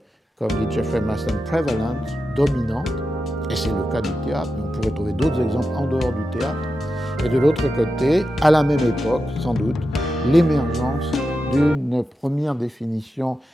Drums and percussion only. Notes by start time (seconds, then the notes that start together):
0.50 kick, closed hi-hat
0.90 closed hi-hat
1.29 kick, closed hi-hat
1.68 cross-stick, closed hi-hat
2.08 closed hi-hat
2.46 kick, closed hi-hat
2.86 kick, closed hi-hat
3.26 closed hi-hat
3.65 kick, closed hi-hat
4.04 cross-stick, closed hi-hat
4.44 closed hi-hat
4.83 kick, closed hi-hat
5.22 kick, closed hi-hat
5.62 closed hi-hat
6.01 kick, closed hi-hat
6.40 cross-stick, closed hi-hat
6.81 closed hi-hat
7.19 kick, closed hi-hat
7.58 kick, closed hi-hat
7.99 closed hi-hat
8.38 kick, closed hi-hat
8.77 snare
8.97 snare
9.36 mid tom
9.56 mid tom
9.75 floor tom
9.95 kick, crash
10.35 closed hi-hat
10.74 closed hi-hat
11.13 snare, closed hi-hat
11.53 closed hi-hat